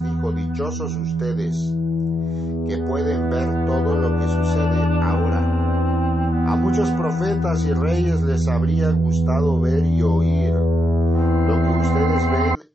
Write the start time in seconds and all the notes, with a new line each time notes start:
Already playing: E2 B3
2.76 B3
3.92 D4
5.15 C4
6.31 B3
11.11 C4 C6